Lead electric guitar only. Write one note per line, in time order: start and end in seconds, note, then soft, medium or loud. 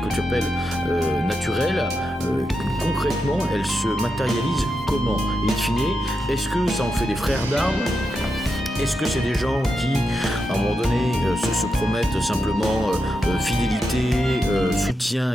0.10 1.29 G5 medium
1.30 2.16 G5 medium
2.50 3.66 A#5 medium
3.69 3.97 C6 medium
3.99 4.27 A#5 medium
4.28 4.86 C6 medium
4.87 5.49 C6 medium
5.49 5.77 A#5 medium
5.77 6.08 C6 medium
6.08 6.64 A#5 medium
6.70 7.10 G#5 medium
7.57 8.16 C5 medium
8.16 8.44 D5 medium
8.47 9.65 D#5 medium
9.65 9.96 F5 medium
9.95 10.25 G#5 medium
10.25 10.54 G5 medium
10.55 10.85 G#5 medium
10.85 11.75 A#5 medium
11.75 12.03 G#5 medium
12.03 13.23 A#5 medium
13.23 13.79 G5 medium
14.12 14.91 F5 medium